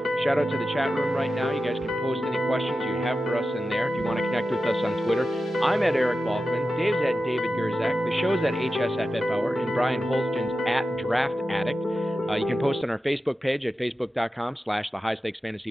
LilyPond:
<<
  \new Staff \with { instrumentName = "Harp" } { \time 4/4 \key e \minor \tempo 4 = 131 b'8. a'16 b'8. a'16 b'8 a'8 g'4 | b'8. a'16 b'8. a'16 b'8 a'8 b'4 | b'8. a'16 b'8. a'16 b'8 a'8 g'4 | b'8. a'16 b'8. a'16 b'8 a'8 b'4 |
b'8. a'16 b'8. a'16 b'8 a'8 g'4 | b'8. a'16 b'8. a'16 b'8 a'8 b'4 | b'8. a'16 b'8. a'16 b'8 a'8 g'4 | }
  \new Staff \with { instrumentName = "Analog synth pad" } { \clef bass \time 4/4 \key e \minor << { c'1 | e'1 | e'1~ | e'1 |
c'1 | e'1 | e'1 | } \\ { <a, e>1 | <c b>1 | <e g>1 | b,1 |
<a, e>1 | <c b>1 | <e g>1 | } >> }
>>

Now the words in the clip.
Shout out to the chat room right now. You guys can post any questions you have for us in there if you want to connect with us on Twitter. I'm at Eric Balkman. Dave's at David Gerczak. The show's at HSFF Hour. And Bryan Holzgen's at Draft Addict. Uh, you can post on our Facebook page at facebook.com slash the high stakes fantasy